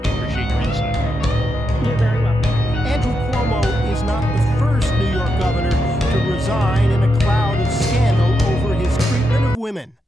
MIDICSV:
0, 0, Header, 1, 6, 480
1, 0, Start_track
1, 0, Key_signature, -6, "minor"
1, 0, Tempo, 596421
1, 43, Time_signature, 4, 2, 24, 8
1, 7687, End_track
2, 0, Start_track
2, 0, Title_t, "Overdriven electric guitar"
2, 0, Program_c, 0, 29
2, 34, Note_on_c, 0, 75, 69
2, 262, Note_off_c, 0, 75, 0
2, 273, Note_on_c, 0, 78, 69
2, 494, Note_off_c, 0, 78, 0
2, 497, Note_on_c, 0, 77, 70
2, 851, Note_off_c, 0, 77, 0
2, 851, Note_on_c, 0, 75, 70
2, 958, Note_off_c, 0, 75, 0
2, 971, Note_on_c, 0, 75, 57
2, 1674, Note_off_c, 0, 75, 0
2, 1968, Note_on_c, 0, 75, 64
2, 2189, Note_off_c, 0, 75, 0
2, 2215, Note_on_c, 0, 78, 65
2, 2681, Note_off_c, 0, 78, 0
2, 2684, Note_on_c, 0, 77, 62
2, 2921, Note_off_c, 0, 77, 0
2, 2924, Note_on_c, 0, 78, 77
2, 3147, Note_off_c, 0, 78, 0
2, 3156, Note_on_c, 0, 80, 73
2, 3607, Note_off_c, 0, 80, 0
2, 3889, Note_on_c, 0, 75, 79
2, 4109, Note_off_c, 0, 75, 0
2, 4129, Note_on_c, 0, 78, 77
2, 4349, Note_off_c, 0, 78, 0
2, 4373, Note_on_c, 0, 77, 75
2, 4845, Note_off_c, 0, 77, 0
2, 4848, Note_on_c, 0, 75, 67
2, 5533, Note_off_c, 0, 75, 0
2, 5814, Note_on_c, 0, 75, 86
2, 6056, Note_off_c, 0, 75, 0
2, 6065, Note_on_c, 0, 77, 88
2, 6541, Note_off_c, 0, 77, 0
2, 6544, Note_on_c, 0, 75, 70
2, 7463, Note_off_c, 0, 75, 0
2, 7488, Note_on_c, 0, 71, 77
2, 7687, Note_off_c, 0, 71, 0
2, 7687, End_track
3, 0, Start_track
3, 0, Title_t, "Felt piano"
3, 0, Program_c, 1, 0
3, 33, Note_on_c, 1, 75, 63
3, 515, Note_on_c, 1, 71, 56
3, 518, Note_off_c, 1, 75, 0
3, 982, Note_off_c, 1, 71, 0
3, 994, Note_on_c, 1, 71, 64
3, 1234, Note_on_c, 1, 75, 60
3, 1238, Note_off_c, 1, 71, 0
3, 1716, Note_on_c, 1, 71, 55
3, 1718, Note_off_c, 1, 75, 0
3, 1958, Note_on_c, 1, 75, 64
3, 1959, Note_off_c, 1, 71, 0
3, 2440, Note_off_c, 1, 75, 0
3, 2442, Note_on_c, 1, 71, 65
3, 2910, Note_off_c, 1, 71, 0
3, 2922, Note_on_c, 1, 71, 69
3, 3162, Note_off_c, 1, 71, 0
3, 3164, Note_on_c, 1, 75, 60
3, 3643, Note_off_c, 1, 75, 0
3, 3647, Note_on_c, 1, 71, 55
3, 3879, Note_on_c, 1, 75, 68
3, 3885, Note_off_c, 1, 71, 0
3, 4351, Note_on_c, 1, 70, 64
3, 4361, Note_off_c, 1, 75, 0
3, 4827, Note_off_c, 1, 70, 0
3, 4839, Note_on_c, 1, 70, 68
3, 5077, Note_on_c, 1, 73, 68
3, 5081, Note_off_c, 1, 70, 0
3, 5556, Note_on_c, 1, 71, 61
3, 5560, Note_off_c, 1, 73, 0
3, 5796, Note_on_c, 1, 75, 69
3, 5799, Note_off_c, 1, 71, 0
3, 6280, Note_off_c, 1, 75, 0
3, 6282, Note_on_c, 1, 70, 67
3, 6745, Note_off_c, 1, 70, 0
3, 6757, Note_on_c, 1, 70, 73
3, 6997, Note_on_c, 1, 73, 64
3, 7001, Note_off_c, 1, 70, 0
3, 7481, Note_off_c, 1, 73, 0
3, 7483, Note_on_c, 1, 71, 65
3, 7687, Note_off_c, 1, 71, 0
3, 7687, End_track
4, 0, Start_track
4, 0, Title_t, "Clean electric guitar"
4, 0, Program_c, 2, 27
4, 0, Note_on_c, 2, 59, 51
4, 0, Note_on_c, 2, 63, 53
4, 33, Note_on_c, 2, 44, 54
4, 281, Note_on_c, 2, 51, 46
4, 501, Note_off_c, 2, 51, 0
4, 511, Note_on_c, 2, 51, 52
4, 757, Note_off_c, 2, 59, 0
4, 761, Note_on_c, 2, 56, 47
4, 983, Note_off_c, 2, 51, 0
4, 993, Note_on_c, 2, 51, 52
4, 1230, Note_off_c, 2, 56, 0
4, 1238, Note_off_c, 2, 44, 0
4, 1239, Note_on_c, 2, 56, 53
4, 1480, Note_off_c, 2, 63, 0
4, 1480, Note_on_c, 2, 63, 51
4, 1719, Note_on_c, 2, 59, 52
4, 1956, Note_on_c, 2, 44, 60
4, 2189, Note_off_c, 2, 51, 0
4, 2199, Note_on_c, 2, 51, 54
4, 2429, Note_off_c, 2, 51, 0
4, 2439, Note_on_c, 2, 51, 54
4, 2441, Note_off_c, 2, 56, 0
4, 2678, Note_on_c, 2, 56, 45
4, 2910, Note_off_c, 2, 51, 0
4, 2920, Note_on_c, 2, 51, 58
4, 2921, Note_off_c, 2, 59, 0
4, 3152, Note_off_c, 2, 56, 0
4, 3159, Note_off_c, 2, 44, 0
4, 3161, Note_on_c, 2, 56, 55
4, 3396, Note_off_c, 2, 63, 0
4, 3400, Note_on_c, 2, 63, 57
4, 3637, Note_on_c, 2, 59, 56
4, 3878, Note_on_c, 2, 39, 61
4, 3880, Note_off_c, 2, 59, 0
4, 3881, Note_off_c, 2, 51, 0
4, 3882, Note_off_c, 2, 56, 0
4, 4121, Note_on_c, 2, 46, 52
4, 4344, Note_off_c, 2, 46, 0
4, 4354, Note_on_c, 2, 46, 57
4, 4599, Note_on_c, 2, 51, 48
4, 4832, Note_off_c, 2, 46, 0
4, 4842, Note_on_c, 2, 46, 58
4, 5070, Note_off_c, 2, 51, 0
4, 5079, Note_on_c, 2, 51, 58
4, 5080, Note_off_c, 2, 39, 0
4, 5317, Note_off_c, 2, 63, 0
4, 5320, Note_on_c, 2, 63, 59
4, 5557, Note_on_c, 2, 58, 61
4, 5798, Note_on_c, 2, 39, 61
4, 6029, Note_off_c, 2, 46, 0
4, 6038, Note_on_c, 2, 46, 58
4, 6273, Note_off_c, 2, 46, 0
4, 6282, Note_off_c, 2, 51, 0
4, 6283, Note_on_c, 2, 46, 55
4, 6522, Note_off_c, 2, 63, 0
4, 6523, Note_on_c, 2, 51, 50
4, 6751, Note_off_c, 2, 46, 0
4, 6761, Note_off_c, 2, 58, 0
4, 6761, Note_on_c, 2, 46, 58
4, 6995, Note_off_c, 2, 51, 0
4, 7002, Note_off_c, 2, 39, 0
4, 7005, Note_on_c, 2, 51, 62
4, 7242, Note_on_c, 2, 63, 56
4, 7482, Note_on_c, 2, 58, 61
4, 7687, Note_off_c, 2, 46, 0
4, 7687, Note_off_c, 2, 51, 0
4, 7687, Note_off_c, 2, 58, 0
4, 7687, Note_off_c, 2, 63, 0
4, 7687, End_track
5, 0, Start_track
5, 0, Title_t, "Fingered electric bass"
5, 0, Program_c, 3, 33
5, 38, Note_on_c, 3, 32, 60
5, 1928, Note_off_c, 3, 32, 0
5, 1960, Note_on_c, 3, 32, 62
5, 3849, Note_off_c, 3, 32, 0
5, 3878, Note_on_c, 3, 27, 71
5, 5769, Note_off_c, 3, 27, 0
5, 5796, Note_on_c, 3, 27, 70
5, 7687, Note_off_c, 3, 27, 0
5, 7687, End_track
6, 0, Start_track
6, 0, Title_t, "Drums"
6, 35, Note_on_c, 9, 43, 62
6, 39, Note_on_c, 9, 36, 80
6, 115, Note_off_c, 9, 43, 0
6, 120, Note_off_c, 9, 36, 0
6, 400, Note_on_c, 9, 43, 59
6, 480, Note_off_c, 9, 43, 0
6, 519, Note_on_c, 9, 36, 51
6, 599, Note_off_c, 9, 36, 0
6, 757, Note_on_c, 9, 43, 64
6, 759, Note_on_c, 9, 36, 51
6, 837, Note_off_c, 9, 43, 0
6, 839, Note_off_c, 9, 36, 0
6, 994, Note_on_c, 9, 43, 66
6, 998, Note_on_c, 9, 36, 87
6, 1074, Note_off_c, 9, 43, 0
6, 1079, Note_off_c, 9, 36, 0
6, 1358, Note_on_c, 9, 43, 61
6, 1439, Note_off_c, 9, 43, 0
6, 1485, Note_on_c, 9, 47, 57
6, 1565, Note_off_c, 9, 47, 0
6, 1600, Note_on_c, 9, 43, 60
6, 1681, Note_off_c, 9, 43, 0
6, 1961, Note_on_c, 9, 36, 75
6, 1961, Note_on_c, 9, 43, 61
6, 2041, Note_off_c, 9, 36, 0
6, 2042, Note_off_c, 9, 43, 0
6, 2324, Note_on_c, 9, 43, 61
6, 2405, Note_off_c, 9, 43, 0
6, 2442, Note_on_c, 9, 36, 54
6, 2523, Note_off_c, 9, 36, 0
6, 2681, Note_on_c, 9, 36, 55
6, 2683, Note_on_c, 9, 43, 66
6, 2762, Note_off_c, 9, 36, 0
6, 2763, Note_off_c, 9, 43, 0
6, 2922, Note_on_c, 9, 36, 95
6, 2922, Note_on_c, 9, 43, 65
6, 3002, Note_off_c, 9, 36, 0
6, 3002, Note_off_c, 9, 43, 0
6, 3284, Note_on_c, 9, 43, 63
6, 3365, Note_off_c, 9, 43, 0
6, 3397, Note_on_c, 9, 47, 60
6, 3478, Note_off_c, 9, 47, 0
6, 3521, Note_on_c, 9, 43, 65
6, 3601, Note_off_c, 9, 43, 0
6, 3878, Note_on_c, 9, 36, 86
6, 3879, Note_on_c, 9, 43, 67
6, 3959, Note_off_c, 9, 36, 0
6, 3960, Note_off_c, 9, 43, 0
6, 4237, Note_on_c, 9, 43, 58
6, 4317, Note_off_c, 9, 43, 0
6, 4357, Note_on_c, 9, 36, 53
6, 4437, Note_off_c, 9, 36, 0
6, 4598, Note_on_c, 9, 36, 58
6, 4603, Note_on_c, 9, 43, 66
6, 4678, Note_off_c, 9, 36, 0
6, 4683, Note_off_c, 9, 43, 0
6, 4837, Note_on_c, 9, 43, 71
6, 4838, Note_on_c, 9, 36, 88
6, 4917, Note_off_c, 9, 43, 0
6, 4918, Note_off_c, 9, 36, 0
6, 5196, Note_on_c, 9, 43, 67
6, 5276, Note_off_c, 9, 43, 0
6, 5321, Note_on_c, 9, 47, 64
6, 5402, Note_off_c, 9, 47, 0
6, 5443, Note_on_c, 9, 43, 66
6, 5523, Note_off_c, 9, 43, 0
6, 5798, Note_on_c, 9, 43, 66
6, 5799, Note_on_c, 9, 36, 87
6, 5878, Note_off_c, 9, 43, 0
6, 5879, Note_off_c, 9, 36, 0
6, 6159, Note_on_c, 9, 43, 63
6, 6239, Note_off_c, 9, 43, 0
6, 6281, Note_on_c, 9, 38, 65
6, 6281, Note_on_c, 9, 47, 59
6, 6362, Note_off_c, 9, 38, 0
6, 6362, Note_off_c, 9, 47, 0
6, 6394, Note_on_c, 9, 43, 64
6, 6474, Note_off_c, 9, 43, 0
6, 6517, Note_on_c, 9, 43, 72
6, 6597, Note_off_c, 9, 43, 0
6, 6756, Note_on_c, 9, 43, 76
6, 6759, Note_on_c, 9, 36, 93
6, 6837, Note_off_c, 9, 43, 0
6, 6840, Note_off_c, 9, 36, 0
6, 7119, Note_on_c, 9, 43, 68
6, 7200, Note_off_c, 9, 43, 0
6, 7238, Note_on_c, 9, 38, 70
6, 7238, Note_on_c, 9, 43, 67
6, 7238, Note_on_c, 9, 47, 65
6, 7319, Note_off_c, 9, 38, 0
6, 7319, Note_off_c, 9, 43, 0
6, 7319, Note_off_c, 9, 47, 0
6, 7357, Note_on_c, 9, 43, 67
6, 7357, Note_on_c, 9, 47, 67
6, 7438, Note_off_c, 9, 43, 0
6, 7438, Note_off_c, 9, 47, 0
6, 7687, End_track
0, 0, End_of_file